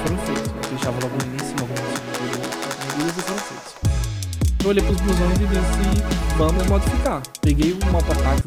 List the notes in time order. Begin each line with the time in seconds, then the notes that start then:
Already playing: A1 C#3 A3 E4 G#4 C#5 F#5, riser
0.07 kick, clap, closed hi-hat
0.17 A1 A3 E4 G#4 B4 C#5 G#5
0.26 A1 A3 E4 G#4 C#5 B5, closed hi-hat
0.36 A3 E4 G#4 B4 C#5, clap
0.45 kick, closed hi-hat
0.54 A3 E4 G#4 B4 C#5
0.64 B3, clap, closed hi-hat
0.82 C#2 C#3 B3 E4 G#4 C#5 G#5, kick, clap, closed hi-hat
1.02 clap, closed hi-hat
1.11 C#3 B3 E4 G#4 C#5
1.21 kick, clap, closed hi-hat
1.39 C#3 B3 E4 G#4 F#5, clap, closed hi-hat
1.58 kick, clap, closed hi-hat
1.68 C#3 B3 E4 G#4 C#5
1.77 C#2 B3 E4 G#4 C#5 G#5, clap, closed hi-hat
1.87 C#3 B3 E4 G#4 C#5
1.96 kick, clap, closed hi-hat
2.06 C#2 C#3 B3 E4 G#4 C#5 G#5
2.15 C#2 B3 E4 G#4 C#5 B5, clap, closed hi-hat
2.33 C#2 C#3 B3 E4 G#4 C#5 F#5, kick, clap, closed hi-hat
2.44 clap
2.53 clap, closed hi-hat
2.62 C#3 B3 E4 G#4 C#5, clap
2.72 kick, clap, closed hi-hat
2.82 clap
2.90 C#3 B3 E4 G#4 F#5, clap, closed hi-hat
3.01 clap
3.09 kick, clap, closed hi-hat
3.19 C#2 C#3 B3 E4 G#4 C#5 G#5, clap
3.28 C#2 B3 E4 G#4 C#5 G#5, clap, closed hi-hat
3.39 clap
3.57 high tom
3.66 mid tom
3.76 mid tom
3.85 A1 A3 E4 G#4 C#5 G#5, kick, closed hi-hat, crash, sub drop
4.04 closed hi-hat
4.23 closed hi-hat
4.33 closed hi-hat
4.41 kick, closed hi-hat
4.45 closed hi-hat
4.48 closed hi-hat
4.60 snare, closed hi-hat
4.79 A1 A3 E4 G#4 C#5 G#5, closed hi-hat
4.90 kick
4.98 closed hi-hat
5.08 A1 A3 E4 G#4 C#5 G#5, closed hi-hat
5.13 A3 G#4 A5, closed hi-hat
5.17 A1 E4 C#5, closed hi-hat
5.36 A1 A3 E4 G#4 C#5 F#5, kick, closed hi-hat
5.54 closed hi-hat
5.73 closed hi-hat
5.84 closed hi-hat
5.92 kick, closed hi-hat
5.96 closed hi-hat
5.99 closed hi-hat
6.11 snare, closed hi-hat
6.21 A1 A3 E4 G#4 C#5 G#5
6.30 A1 A3 E4 G#4 C#5 G#5, closed hi-hat
6.41 kick
6.49 closed hi-hat
6.59 A1 A3 E4 G#4 C#5 F#5, closed hi-hat
6.64 closed hi-hat
6.68 C#2 B3 E4 G#4 C#5 G#5, kick, closed hi-hat
6.87 C#2 B3 E4 G#4 C#5 G#5, kick, closed hi-hat
7.06 closed hi-hat
7.25 closed hi-hat
7.35 closed hi-hat
7.43 kick, closed hi-hat
7.47 closed hi-hat
7.50 closed hi-hat
7.62 snare, closed hi-hat
7.81 C#2 B3 E4 G#4 C#5 G#5, closed hi-hat
7.91 kick
8.00 closed hi-hat
8.10 C#2 B3 E4 G#4 C#5 G#5, closed hi-hat
8.15 B3 E4 G#4 C#5 B5, closed hi-hat
8.19 C#2, closed hi-hat
8.38 C#2 B3 E4 G#4 C#5 F#5, kick, closed hi-hat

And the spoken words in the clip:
foram feitos, né? Que eles estavam logo no início, logo no início a gente tirou as medidas e foram feitos. Eu olhei pros blusões e disse, vamos modificar. Peguei um mototáxi